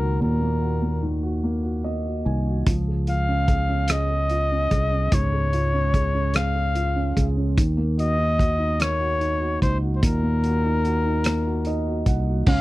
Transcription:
0.00 0.19 C#2 medium
0.00 1.03 D#3 medium
0.00 0.41 A#3 soft
0.00 0.61 F#4 soft
0.00 0.22 A#4 medium
0.20 2.22 D#2 medium
0.20 2.62 A#2 medium
0.20 1.10 A#4 medium
0.41 0.80 A#3 soft
0.61 1.21 F#4 soft
0.82 1.42 A#3 soft
1.03 2.24 D#3 soft
1.23 1.61 F#4 soft
1.44 1.83 A#3 soft
1.63 2.04 F#4 soft
1.84 2.64 A#3 soft
1.84 2.23 D#5 medium
2.06 2.45 F#4 soft
2.26 2.65 C2 medium
2.26 2.66 D#3 soft
2.26 2.64 G#5 soft
2.47 2.66 F#4 soft
2.67 4.68 C#2 medium
2.67 5.09 F3 medium
2.67 kick medium
2.67 closed hi-hat medium
2.88 3.88 G#3 soft
3.07 4.29 F4 soft
3.07 3.93 F5 medium
3.07 closed hi-hat soft
3.28 3.67 C#4 soft
3.48 4.09 G#4 soft
3.48 kick medium
3.48 closed hi-hat soft
3.69 4.50 C#4 soft
3.88 5.32 G#3 medium
3.88 cross-stick medium
3.88 closed hi-hat medium
3.92 5.16 D#5 medium
4.11 4.70 G#4 soft
4.29 5.51 F4 soft
4.29 closed hi-hat soft
4.52 4.91 C#4 soft
4.71 5.10 C2 medium
4.71 5.93 G#4 soft
4.71 kick medium
4.71 closed hi-hat soft
4.92 5.72 C#4 soft
5.12 7.13 C#2 medium
5.12 7.54 G#2 medium
5.12 6.38 C#5 medium
5.12 kick loud
5.12 closed hi-hat medium
5.33 6.33 G#3 soft
5.53 6.74 F4 soft
5.53 closed hi-hat soft
5.73 6.13 C#4 soft
5.94 6.53 G#4 soft
5.94 kick medium
5.94 closed hi-hat soft
6.14 6.94 C#4 soft
6.34 7.54 G#3 soft
6.34 7.28 F5 medium
6.34 cross-stick medium
6.34 closed hi-hat medium
6.55 7.15 G#4 soft
6.75 7.55 F4 soft
6.75 closed hi-hat soft
6.96 7.35 C#4 soft
7.16 7.55 C#2 medium
7.16 7.56 G#4 soft
7.16 kick medium
7.16 closed hi-hat soft
7.37 7.57 C#4 soft
7.57 9.58 D#2 medium
7.57 9.98 D#3 medium
7.57 kick loud
7.57 closed hi-hat medium
7.77 8.78 A#3 soft
7.98 8.37 F#4 soft
7.98 8.83 D#5 loud
7.98 closed hi-hat soft
8.18 8.57 D#4 soft
8.39 8.98 F#4 soft
8.39 kick medium
8.39 closed hi-hat soft
8.59 9.19 D#4 soft
8.79 10.21 A#3 medium
8.79 9.62 C#5 loud
8.79 cross-stick medium
8.79 closed hi-hat medium
9.00 9.39 F#4 soft
9.20 9.60 D#4 soft
9.20 closed hi-hat soft
9.40 9.81 F#4 soft
9.61 10.01 C#2 medium
9.61 10.63 D#4 soft
9.61 9.78 C5 medium
9.61 kick medium
9.61 closed hi-hat soft
9.82 10.43 F#4 soft
9.96 10.05 C5 soft
10.02 12.02 D#2 medium
10.02 12.43 A#2 medium
10.02 12.07 A#4 medium
10.02 kick medium
10.02 closed hi-hat medium
10.23 11.25 A#3 soft
10.44 10.83 F#4 soft
10.44 closed hi-hat soft
10.65 11.04 D#4 soft
10.84 11.45 F#4 soft
10.84 closed hi-hat soft
11.05 11.65 D#4 soft
11.24 12.44 A#3 soft
11.24 cross-stick medium
11.24 closed hi-hat medium
11.47 11.85 F#4 soft
11.65 12.05 D#4 soft
11.65 12.04 D#5 medium
11.65 closed hi-hat soft
11.86 12.25 F#4 soft
12.06 12.45 C2 medium
12.06 12.46 D#4 soft
12.06 12.44 F#5 soft
12.06 kick medium
12.06 closed hi-hat soft
12.27 12.46 F#4 soft
12.46 12.60 C#2 loud
12.46 12.60 C#4 medium
12.46 12.60 F5 loud
12.46 kick loud
12.46 crash loud

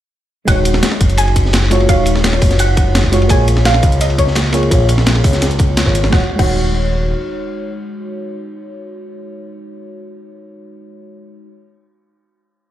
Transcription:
0.45 0.82 D#1 loud
0.45 1.68 G#3 loud
0.45 1.69 D#4 medium
0.45 1.70 F#4 medium
0.45 1.14 F#5 loud
0.45 kick loud
0.45 closed hi-hat loud
0.45 ride medium
0.50 1.70 C#5 loud
0.65 closed hi-hat medium
0.65 ride medium
0.74 snare soft
0.74 snare medium
0.83 snare loud
0.83 closed hi-hat loud
0.83 ride medium
0.92 snare medium
1.01 1.88 F#1 loud
1.01 kick loud
1.01 closed hi-hat medium
1.01 ride medium
1.10 closed hi-hat soft
1.17 1.85 G#5 loud
1.17 closed hi-hat loud
1.17 ride medium
1.28 ride soft
1.36 kick medium
1.36 closed hi-hat medium
1.36 ride medium
1.45 snare soft
1.53 snare loud
1.53 closed hi-hat loud
1.53 ride medium
1.70 1.85 G#3 loud
1.70 1.87 F4 medium
1.70 1.87 F#4 medium
1.70 1.87 C#5 loud
1.70 snare soft
1.70 closed hi-hat medium
1.70 ride medium
1.80 ride soft
1.87 2.23 D#1 loud
1.87 3.09 G#3 loud
1.87 3.10 D#4 medium
1.87 3.11 F#4 medium
1.87 2.62 F5 loud
1.87 kick loud
1.87 closed hi-hat loud
1.87 ride medium
1.91 3.12 C#5 loud
2.06 closed hi-hat medium
2.06 ride medium
2.16 snare medium
2.24 2.40 D#1 medium
2.24 snare loud
2.24 closed hi-hat medium
2.24 ride medium
2.33 snare medium
2.33 ride soft
2.41 3.29 F#1 loud
2.41 kick loud
2.41 open hi-hat medium
2.41 ride medium
2.50 snare soft
2.50 closed hi-hat soft
2.59 3.26 F#5 loud
2.59 closed hi-hat loud
2.59 ride loud
2.77 kick loud
2.77 closed hi-hat medium
2.77 ride medium
2.95 snare loud
2.95 closed hi-hat medium
2.95 ride medium
3.04 kick medium
3.11 3.27 G#3 loud
3.11 3.28 F4 medium
3.11 3.28 F#4 medium
3.11 3.29 C#5 loud
3.11 snare medium
3.11 closed hi-hat medium
3.11 ride medium
3.22 ride soft
3.28 3.64 A#1 loud
3.28 4.50 A#3 loud
3.28 4.51 F4 medium
3.28 4.52 G#4 medium
3.28 3.67 G#5 loud
3.28 kick loud
3.28 closed hi-hat medium
3.28 ride loud
3.32 4.53 C#5 loud
3.48 closed hi-hat medium
3.48 ride medium
3.56 snare soft
3.65 3.81 A#1 medium
3.65 4.02 F5 loud
3.65 snare loud
3.65 closed hi-hat loud
3.65 ride medium
3.74 snare medium
3.83 4.70 C#2 loud
3.83 kick loud
3.83 closed hi-hat medium
3.83 ride medium
3.92 closed hi-hat soft
4.01 4.19 D#5 medium
4.01 closed hi-hat loud
4.01 ride medium
4.10 ride soft
4.18 4.51 C#5 medium
4.18 kick medium
4.18 closed hi-hat medium
4.18 ride medium
4.27 snare soft
4.35 snare loud
4.35 closed hi-hat medium
4.35 ride medium
4.52 4.68 A#3 loud
4.52 4.69 F4 medium
4.52 4.69 G#4 medium
4.52 4.70 C#5 loud
4.52 snare soft
4.52 closed hi-hat medium
4.52 ride medium
4.63 ride soft
4.69 5.05 A#1 loud
4.69 5.83 A#3 loud
4.69 5.84 F4 medium
4.69 5.85 G#4 medium
4.69 kick loud
4.69 closed hi-hat medium
4.69 ride medium
4.73 5.85 C#5 loud
4.89 closed hi-hat medium
4.89 ride medium
4.98 snare medium
4.98 snare soft
5.06 5.23 A#1 medium
5.06 snare loud
5.06 closed hi-hat medium
5.06 ride medium
5.15 snare medium
5.15 ride soft
5.24 5.86 C#2 loud
5.24 kick loud
5.24 open hi-hat medium
5.24 ride medium
5.33 snare soft
5.33 closed hi-hat soft
5.42 snare loud
5.42 closed hi-hat medium
5.42 ride medium
5.51 closed hi-hat soft
5.59 kick loud
5.59 closed hi-hat medium
5.59 ride medium
5.77 snare loud
5.77 closed hi-hat medium
5.77 ride medium
5.85 6.11 G#1 medium
5.85 6.10 A#3 medium
5.85 6.10 F4 medium
5.85 6.11 G#4 medium
5.85 6.11 C#5 medium
5.85 kick medium
5.95 closed hi-hat medium
5.95 ride medium
6.04 snare soft
6.04 snare medium
6.09 6.22 D#1 medium
6.09 6.21 G#3 medium
6.09 6.22 F4 medium
6.09 6.22 F#5 medium
6.09 kick loud
6.09 snare medium
6.14 6.23 F#4 medium
6.14 6.24 C#5 loud
6.36 7.14 D#1 loud
6.36 10.39 G#3 medium
6.36 10.40 D#4 medium
6.36 10.41 F#5 medium
6.36 kick loud
6.36 crash medium
6.40 10.41 F#4 medium
6.40 10.43 C#5 medium

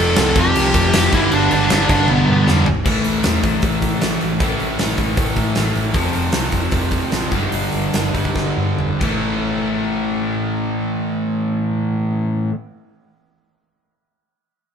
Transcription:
0.00 0.13 F1 loud
0.00 0.35 F2 loud
0.00 0.36 C3 loud
0.00 0.35 F3 loud
0.00 0.17 A4 loud
0.16 0.33 C2 loud
0.16 0.38 A4 loud
0.16 snare loud
0.16 crash loud
0.36 0.51 F1 loud
0.36 1.12 F2 medium
0.36 1.13 C3 medium
0.36 1.12 F3 medium
0.36 1.11 G4 loud
0.36 kick loud
0.36 crash medium
0.55 0.71 C2 loud
0.55 crash loud
0.74 0.89 F1 loud
0.74 kick loud
0.74 crash medium
0.93 1.09 F1 medium
0.93 snare loud
0.93 crash loud
1.12 1.28 G1 medium
1.12 1.69 G2 medium
1.12 1.70 D3 loud
1.12 1.71 G3 loud
1.12 1.33 E4 loud
1.12 kick loud
1.12 crash medium
1.31 1.47 G1 medium
1.31 1.52 D4 loud
1.31 crash medium
1.51 1.67 G1 loud
1.51 1.89 D4 medium
1.51 crash medium
1.70 1.86 G1 loud
1.70 2.66 G2 medium
1.70 2.66 D3 medium
1.70 2.67 G3 medium
1.70 snare loud
1.70 crash medium
1.89 2.05 G1 loud
1.89 2.10 D4 medium
1.89 kick loud
1.89 crash medium
2.08 2.24 G1 loud
2.08 2.48 B3 medium
2.08 high tom medium
2.28 2.44 G2 medium
2.47 2.63 F2 medium
2.47 2.65 G2 medium
2.47 2.66 D3 medium
2.47 2.67 G3 medium
2.47 snare medium
2.66 2.83 G1 medium
2.66 floor tom medium
2.86 2.99 A1 medium
2.86 3.62 A2 medium
2.86 3.64 E3 medium
2.86 3.66 A3 loud
2.86 kick loud
2.86 crash loud
3.04 3.20 A1 loud
3.04 open hi-hat medium
3.24 3.38 E2 medium
3.24 snare loud
3.24 open hi-hat medium
3.43 3.57 A1 medium
3.43 kick medium
3.43 open hi-hat medium
3.62 3.90 A1 medium
3.62 4.39 A2 medium
3.62 4.40 E3 medium
3.62 kick loud
3.62 open hi-hat medium
3.66 4.43 A3 medium
3.82 kick medium
3.82 open hi-hat medium
4.01 4.16 A1 medium
4.01 snare loud
4.01 open hi-hat medium
4.21 4.36 A1 medium
4.21 open hi-hat soft
4.40 4.54 A1 medium
4.40 5.16 A2 medium
4.40 5.17 E3 medium
4.40 5.18 A3 medium
4.40 kick loud
4.40 open hi-hat medium
4.60 4.74 A1 medium
4.60 open hi-hat medium
4.79 4.93 A1 medium
4.79 snare loud
4.79 open hi-hat medium
4.89 snare soft
4.98 5.12 A1 medium
4.98 kick medium
4.98 open hi-hat soft
5.17 5.31 A1 medium
5.17 5.93 A2 medium
5.17 5.95 E3 medium
5.17 kick loud
5.17 open hi-hat medium
5.21 5.95 A3 medium
5.36 5.50 A2 medium
5.36 kick medium
5.36 open hi-hat medium
5.55 5.70 A1 medium
5.55 snare loud
5.55 open hi-hat medium
5.75 5.89 A1 medium
5.75 open hi-hat medium
5.94 6.08 F1 medium
5.94 6.72 F2 medium
5.94 6.73 C3 loud
5.94 kick loud
5.94 open hi-hat medium
5.99 6.73 F3 loud
6.13 6.28 F1 medium
6.13 open hi-hat medium
6.32 6.48 C2 medium
6.32 snare loud
6.32 open hi-hat medium
6.52 6.66 F1 medium
6.52 kick medium
6.52 open hi-hat medium
6.71 7.00 F1 medium
6.71 7.31 F2 medium
6.71 7.32 C3 medium
6.71 kick loud
6.71 open hi-hat medium
6.76 7.33 F3 medium
6.91 kick medium
6.91 open hi-hat medium
7.12 7.26 A1 medium
7.12 snare medium
7.12 open hi-hat medium
7.32 7.46 G1 medium
7.32 8.13 G2 medium
7.32 8.15 D3 medium
7.32 kick medium
7.32 open hi-hat soft
7.36 8.12 G3 medium
7.52 7.66 G1 medium
7.52 open hi-hat medium
7.73 7.87 G1 medium
7.73 open hi-hat medium
7.94 8.09 G1 medium
7.94 snare loud
7.94 open hi-hat medium
8.14 8.29 G1 medium
8.14 9.01 G2 medium
8.14 9.01 D3 medium
8.14 9.00 G3 medium
8.14 kick medium
8.14 open hi-hat medium
8.25 kick medium
8.36 8.51 G1 medium
8.36 kick medium
8.36 snare medium
8.57 8.72 G2 medium
8.79 8.94 G1 medium
8.79 mid tom medium
9.01 12.01 A1 medium
9.01 12.51 A2 medium
9.01 12.54 E3 medium
9.01 12.55 A3 medium
9.01 kick medium
9.01 crash medium

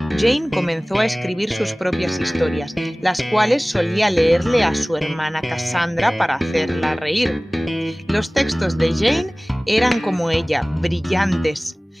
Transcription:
0.10 0.32 D2 medium
0.52 0.63 D3 medium
0.95 1.27 B2 medium
1.50 1.72 A2 medium
1.93 2.04 E2 medium
2.07 2.18 F#2 medium
2.21 2.32 F2 medium
2.35 2.57 E2 loud
2.77 2.88 E3 medium
3.19 3.52 B2 medium
3.75 3.97 A2 medium
4.17 4.28 D2 medium
4.31 4.42 E2 medium
4.45 4.56 D#2 medium
4.59 4.81 D2 loud
5.01 5.12 D3 medium
5.43 5.76 B2 medium
5.99 6.21 A2 medium
6.41 6.52 E2 medium
6.55 6.66 F#2 medium
6.69 6.80 F2 medium
6.83 6.94 E2 loud
7.25 7.36 D2 medium
7.53 7.64 E2 loud
7.67 7.89 E3 loud
8.09 8.20 E2 loud
8.37 8.48 D2 medium
8.51 8.73 E2 medium
8.80 9.01 D#2 loud
9.08 9.19 D2 loud
9.49 9.60 C2 medium
9.78 9.91 D2 loud
9.91 10.13 D3 loud
10.33 10.45 E2 loud
10.62 10.76 D2 medium
10.76 10.98 E2 medium
11.04 11.26 F2 medium
11.32 11.43 E2 loud

